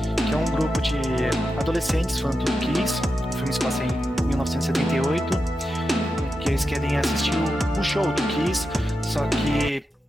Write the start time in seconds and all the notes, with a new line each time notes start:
Already playing: A1 E3 C4 A4 E5
0.04 closed hi-hat
0.18 snare, closed hi-hat
0.32 closed hi-hat
0.46 closed hi-hat
0.61 closed hi-hat
0.75 kick, closed hi-hat
0.89 closed hi-hat
1.04 closed hi-hat
1.18 closed hi-hat
1.32 snare, closed hi-hat
1.61 kick, closed hi-hat
1.75 closed hi-hat
1.89 B1 F#3 B3 D#5, kick, closed hi-hat
2.03 closed hi-hat
2.18 closed hi-hat
2.32 closed hi-hat
2.47 snare, closed hi-hat
2.61 closed hi-hat
2.75 snare, closed hi-hat
2.89 closed hi-hat
3.03 kick, closed hi-hat
3.18 closed hi-hat
3.32 closed hi-hat
3.46 closed hi-hat
3.61 snare, closed hi-hat
3.89 kick, closed hi-hat
4.04 closed hi-hat
4.18 E2 E3 A4 E5, kick, closed hi-hat
4.32 closed hi-hat
4.47 closed hi-hat
4.61 closed hi-hat
4.75 snare, closed hi-hat
4.89 closed hi-hat
5.04 closed hi-hat
5.18 closed hi-hat
5.32 kick, closed hi-hat
5.47 closed hi-hat
5.61 closed hi-hat
5.75 closed hi-hat
5.89 snare, closed hi-hat
6.18 kick, closed hi-hat
6.32 closed hi-hat
6.46 D2 F3 D4 F5, kick, closed hi-hat
6.61 closed hi-hat
6.75 closed hi-hat
6.90 closed hi-hat
7.04 snare, closed hi-hat
7.18 closed hi-hat
7.32 snare, closed hi-hat
7.46 closed hi-hat
7.61 kick, closed hi-hat
7.75 closed hi-hat
7.89 closed hi-hat
8.03 closed hi-hat
8.18 snare, closed hi-hat
8.46 kick, closed hi-hat
8.61 closed hi-hat
8.74 A1 E3 C4 E5, kick, closed hi-hat
8.89 closed hi-hat
9.03 closed hi-hat
9.18 closed hi-hat
9.32 snare, closed hi-hat
9.47 closed hi-hat
9.61 closed hi-hat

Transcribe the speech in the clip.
que é um grupo de adolescentes do Kiss. O filme se passa em 1978, né, que eles querem assistir o, o show do Kiss, só que